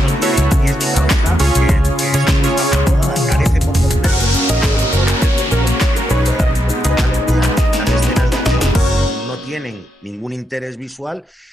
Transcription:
Already playing: fingered electric bass C#3, analog synth pad C#3 A3 B3 F#4, synth keys E4 F#4 A4 C#5
0.08 closed hi-hat, shaker
0.22 synth keys E4 F#4 A4 C#5, open hi-hat, shaker
0.38 fingered electric bass C#2, closed hi-hat, shaker
0.52 fingered electric bass C#3, kick, shaker
0.67 closed hi-hat, shaker
0.81 open hi-hat, shaker
0.96 fingered electric bass C#2, closed hi-hat, shaker
1.10 kick, snare, clap, shaker
1.26 fingered electric bass E2, closed hi-hat, shaker
1.40 fingered electric bass C#2, synth keys C#4 F4 G#4 C#5, analog synth pad C#4 F4 G#4, open hi-hat, shaker
1.55 fingered electric bass C2, closed hi-hat, shaker
1.69 fingered electric bass C#2, kick, shaker
1.85 closed hi-hat, shaker
1.99 open hi-hat, shaker
2.14 fingered electric bass C#3, synth keys C#4 F4 G#4 C#5, closed hi-hat, shaker
2.28 fingered electric bass C#3, kick, snare, clap, shaker
2.43 synth keys C#4 F4 G#4 C#5, closed hi-hat, shaker
2.58 open hi-hat, shaker
2.73 fingered electric bass C#2, clap, closed hi-hat, shaker
2.87 fingered electric bass C#3, kick, high tom, shaker
3.02 closed hi-hat, high tom, shaker
3.16 open hi-hat, mid tom, shaker
3.32 fingered electric bass C#2, closed hi-hat, mid tom, shaker
3.46 kick, mid tom, shaker
3.61 closed hi-hat, mid tom, shaker
3.75 fingered electric bass F1, floor tom, open hi-hat, shaker
3.91 closed hi-hat, floor tom, shaker
4.04 fingered electric bass F#1, synth pluck F#3, analog synth pad A#3 C#4 F#4, synth keys C#4 F#4 A#4, analog synth lead F#5, kick, crash, downlifter, shaker
4.20 synth pluck A#3, closed hi-hat, shaker
4.34 synth pluck C#4, shaker
4.49 fingered electric bass A#1, synth keys C#4 F#4 A#4, synth pluck F#4, analog synth lead D#5, closed hi-hat, shaker
4.63 fingered electric bass G#1, synth pluck C#4, kick, snare, clap, shaker
4.79 closed hi-hat, shaker
4.92 fingered electric bass F#1, synth keys C#4 F#4 A#4, shaker
5.08 clap, closed hi-hat, shaker
5.22 synth pluck C#4, analog synth lead C#5, kick, shaker
5.37 synth pluck F#4, closed hi-hat, shaker
5.51 fingered electric bass A#1, synth keys C#4 F#4 C#5, synth pluck C#4, analog synth lead A#4, shaker
5.67 synth pluck A#3, closed hi-hat, shaker
5.81 analog synth lead C#5, kick, snare, clap, shaker
5.96 synth pluck A#3, synth keys C#4 F#4 A#4, closed hi-hat, shaker
6.10 fingered electric bass B1, analog synth pad G#3 B3 D#4, synth keys D#4 G#4 B4, synth pluck D#4, analog synth lead C#5, shaker
6.26 synth pluck G#4, closed hi-hat, shaker
6.40 fingered electric bass B1, synth pluck G#3, analog synth lead D#5, kick, shaker
6.55 synth pluck B3, closed hi-hat, shaker
6.69 synth pluck D#4, shaker
6.84 fingered electric bass C#2, synth keys D#4 G#4 B4, synth pluck G#4, analog synth lead D#5, closed hi-hat, shaker
6.98 fingered electric bass B1, kick, snare, clap, shaker
7.14 closed hi-hat, shaker
7.27 fingered electric bass B1, synth keys D#4 G#4 B4, shaker
7.43 clap, closed hi-hat, shaker
7.57 synth pluck D#4, analog synth lead D#5, kick, snare, shaker
7.73 synth pluck G#4, snare, closed hi-hat, shaker
7.86 fingered electric bass B1, synth keys D#4 G#4 B4, synth pluck D#4, analog synth lead C#5, snare, shaker
8.02 synth pluck B3, snare, closed hi-hat, shaker
8.16 fingered electric bass B2, synth pluck G#3, analog synth lead B4, kick, snare, shaker
8.32 synth pluck B3, synth keys D#4 G#4 B4, snare, closed hi-hat, shaker
8.45 fingered electric bass B1, synth pluck D#4, analog synth lead D#5, snare, shaker
8.61 fingered electric bass F1, synth pluck G#4, snare, closed hi-hat, shaker
8.75 fingered electric bass F#1, synth pluck A#3 C#4 F#4, synth keys C#4 F#4 A#4, analog synth lead C#5, kick, crash

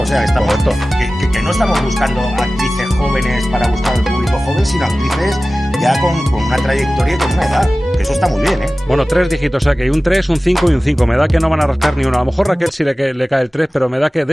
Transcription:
Already playing: 808-style bass B1, clean electric guitar F3 G#3
0.07 clean electric guitar C#3, violin section G#5, closed hi-hat
0.13 808-style bass C#2
0.28 808-style bass C#2, synth pluck F5, kick, closed hi-hat
0.39 violin section B5
0.49 violin section A5, clap, closed hi-hat
0.60 808-style bass C#2, kick, closed hi-hat
0.70 clean electric guitar C#3, violin section G#5, cross-stick, open hi-hat
0.81 clap
0.91 808-style bass F#1, clean electric guitar F#3, synth pluck F#5, violin section A5, kick, closed hi-hat
1.12 808-style bass F#2, violin section B5
1.23 808-style bass F#1, kick
1.33 clean electric guitar G#3, violin section C#6, closed hi-hat
1.44 808-style bass A2
1.54 808-style bass F#1, clean electric guitar A3, closed hi-hat
1.65 violin section D6
1.75 clean electric guitar F#3, clap, closed hi-hat
1.86 violin section C#6
1.96 synth pluck G#5, closed hi-hat
2.07 violin section B5, closed hi-hat
2.17 808-style bass A1, violin section A5
2.38 clean electric guitar F#3, violin section B5, cross-stick, closed hi-hat
2.49 808-style bass F#1
2.59 clean electric guitar F#3, synth pluck A5, violin section C#6, closed hi-hat
2.80 violin section D6
2.91 808-style bass F#1, kick, closed hi-hat
3.01 clean electric guitar G#3, violin section C#6
3.22 clean electric guitar A3, closed hi-hat
3.33 violin section B5
3.43 clean electric guitar F#3, closed hi-hat
3.54 violin section A5
3.64 808-style bass F#1, synth pluck F#5, kick, closed hi-hat
3.75 violin section C#6
3.85 violin section B5, clap, closed hi-hat
3.96 808-style bass C#2, kick, closed hi-hat
4.06 clean electric guitar F#3, synth pluck G#5, violin section C#6, cross-stick
4.27 808-style bass C#2, clean electric guitar C#3, synth pluck F5, violin section G#5, kick, closed hi-hat
4.48 808-style bass G#2, violin section A5
4.58 808-style bass C#2, kick
4.69 clean electric guitar F3, violin section B5, closed hi-hat
4.80 808-style bass F2
4.90 808-style bass C#2, clean electric guitar G#3, closed hi-hat
5.00 violin section C#6
5.11 clean electric guitar C#3, clap, closed hi-hat
5.21 violin section B5
5.32 synth pluck F#5, closed hi-hat
5.42 violin section A5, closed hi-hat
5.53 violin section G#5
5.74 clean electric guitar C#3, 808-style bass F3, violin section A5, cross-stick, closed hi-hat
5.95 808-style bass C#2, clean electric guitar C#3, synth pluck G#5, violin section B5, closed hi-hat
6.16 violin section C#6
6.26 808-style bass C#2, kick, closed hi-hat
6.37 clean electric guitar F3, violin section B5
6.58 clean electric guitar G#3, cross-stick, closed hi-hat
6.68 808-style bass B1, violin section A5
6.79 clean electric guitar C#3, violin section G#5, closed hi-hat
6.84 808-style bass C#2
7.00 808-style bass C#2, synth pluck F5, kick, closed hi-hat
7.10 violin section B5
7.21 violin section A5, clap, closed hi-hat
7.31 808-style bass C#2, kick, closed hi-hat
7.42 clean electric guitar C#3, violin section G#5, cross-stick, open hi-hat
7.52 clap
7.63 808-style bass F#1, violin section A4, kick, closed hi-hat
7.84 808-style bass F#2, violin section B4
7.94 808-style bass F#1, kick
8.05 violin section C#5, closed hi-hat
8.15 808-style bass A2
8.26 808-style bass F#1, closed hi-hat
8.36 violin section D5
8.47 clap, closed hi-hat
8.57 violin section C#5
8.68 closed hi-hat
8.78 violin section B4, closed hi-hat
8.89 808-style bass A1, violin section A4
9.10 violin section B4, closed hi-hat
9.20 808-style bass F#1
9.31 closed hi-hat
9.62 808-style bass F#1, kick, closed hi-hat
9.93 closed hi-hat
10.15 closed hi-hat
10.35 closed hi-hat
10.56 clap, closed hi-hat
10.67 808-style bass C#2, kick, closed hi-hat
10.98 808-style bass C#2, kick, closed hi-hat
11.19 808-style bass G#2
11.30 808-style bass C#2, kick
11.40 closed hi-hat
11.51 808-style bass F2
11.61 808-style bass C#2, closed hi-hat
11.82 clap, closed hi-hat
12.03 closed hi-hat
12.14 closed hi-hat
12.45 808-style bass F3, closed hi-hat
12.66 808-style bass C#2, closed hi-hat

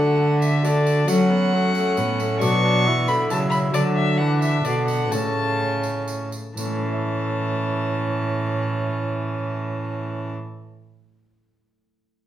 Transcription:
Already playing: cello D3, harp D3 A3 D4 F#4 A4, viola A3, cor anglais D4, violin F#5
0.42 violin E5, tambourine
0.61 viola A3, harp D4 F#4 A4, cor anglais D4, tambourine
0.65 violin D5
0.87 tambourine
1.05 harp F#3 C#4 F#4 A4, viola A3, cor anglais C#4, violin F#5, tambourine
1.09 cello F#3
1.30 viola B3
1.53 viola A3, cor anglais C#4
1.75 viola A3, tambourine
1.97 harp A2, cello A2, viola B3, tambourine
2.20 viola A3, tambourine
2.38 cello B2, harp B2 F#4 B4 D5, viola F#3, violin C#6, tambourine
2.42 cor anglais D4
2.63 cor anglais D4
2.86 viola E3, cor anglais E4
3.08 viola D3, violin B5, tambourine
3.30 cello C#3, harp C#3, viola F#3, violin A5, tambourine
3.50 violin B5, tambourine
3.71 cello D3, harp D3 D4 F#4 A4, viola F#3, violin D5, tambourine
3.75 cor anglais D4
3.95 violin E5
4.18 viola E3, cor anglais D4, violin F#5
4.41 violin E5, tambourine
4.64 cello B2, harp B2, viola D3, violin D5, tambourine
4.87 violin F#5, tambourine
5.09 cello A2, harp A2 C#4 E4 A4, viola C#3, cor anglais C#4, violin A5, tambourine
5.83 tambourine
6.08 tambourine
6.32 tambourine
6.56 cello A2, harp A2, viola E3, cor anglais C#4, violin A5, tambourine
6.65 harp A3
6.72 harp C#4
6.79 harp E4
6.86 harp A4
6.93 harp E5

